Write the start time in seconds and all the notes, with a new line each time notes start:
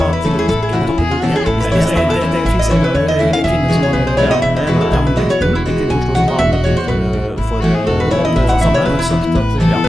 Already playing: E4
0.00 E2 C#5
0.13 B4
0.24 E3 A3 C#4 E4 A4
0.39 G#4
0.49 A1 A2 A4
0.62 G#4
0.73 E3 A3 C#4 E4 F#4
0.86 C#4 E4 F4
0.98 E2 E4 G#4
1.11 F4
1.18 G#4
1.22 E3 A3 C#4 E4 F#4 A4
1.36 C#4 E4 G#4
1.46 A1 A2 E4 A4
1.60 B4
1.71 E3 A3 C#4 E4 C#5
1.85 C#4 E4 D#5
1.96 E2 E5
2.10 A4
2.21 E3 A3 C#4 E4
2.35 C#4 E4
2.45 A1 A2 E5
2.59 D#5
2.70 E3 A3 C#4 E4 C#5
2.84 B4
2.94 E2 C#5
3.08 D#5
3.19 E3 A3 C#4 E4 E5
3.33 C#4 E4 F5
3.44 E1 E2 G#4 E5
3.68 E3 G#3 B3 F#4
3.82 B3 F#4 C#5
3.93 B1 B2 B4
4.07 C5
4.17 E3 G#3 B3 E4 F#4 C#5
4.31 B3 F#4 D#5
4.42 E1 E2 E5
4.56 D#5
4.67 E3 G#3 B3 F#4 B4
4.81 A4
4.91 B1 B2 G#4
5.07 B4
5.16 E3 G#3 B3 F#4 D#5
5.30 B3 F#4 C#5
5.40 E1 E2 F#4 B4
5.55 E4
5.66 E3 G#3 B3 F#4
5.90 B1 B2 G#5
6.15 E3 G#3 B3 F#4 F#5
6.28 B3 F#4 D#5
6.39 E1 E2 E5
6.53 D#5
6.64 E3 G#3 B3 F#4 C#5
6.77 B3 F#4 C5
6.88 B1 F#2 B4
7.13 G#2
7.37 A1 A2 E4
7.60 E3 A3 B3 E4 F#4
7.74 G#4
7.86 E1 E2 F#4 A4
8.00 B4
8.11 E3 A3 B3 E4 C#5
8.25 B3 E4 D#5
8.36 A1 A2 E5
8.49 F#5
8.61 E3 A3 B3 E4 E5
8.74 E4 C#5
8.85 E1 E2 B4
8.99 E4
9.09 E3 A3 B3 E4
9.24 B3 E4
9.35 A1 A2 B4
9.59 E3 A3 B3 E4 A4
9.74 B3 E4
9.84 E1 E2 B4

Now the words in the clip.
da til å ikke kontakte politiet. Hvis det Altså, stemmer. det, det fins ennå en, en kvinne som har eh, Ja, er ja. anmeldt den. En kvinne i Oslo som har anmeldt den for, eh, for eh, Og Molde noe av det samme. har sagt at eh, Ja.